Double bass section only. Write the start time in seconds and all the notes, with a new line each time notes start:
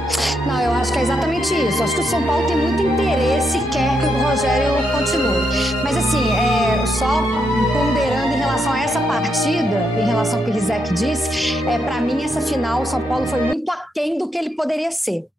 Already playing: D2
0.61 D2
1.36 D#2
2.10 D#2
2.85 D#2
3.61 C2
4.40 C2
5.18 C2
5.90 B1
6.62 B1
7.34 B1
8.09 A#1
8.86 A#1
9.67 A#1
10.53 D#2
11.40 D#2
12.29 D#2
13.19 D#2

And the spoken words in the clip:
Não, eu acho que é exatamente isso. Acho que o São Paulo tem muito interesse quer que o Rogério continue. Mas, assim, é, só ponderando em relação a essa partida, em relação ao que o Rizek disse, é, para mim, essa final, o São Paulo foi muito aquém do que ele poderia ser.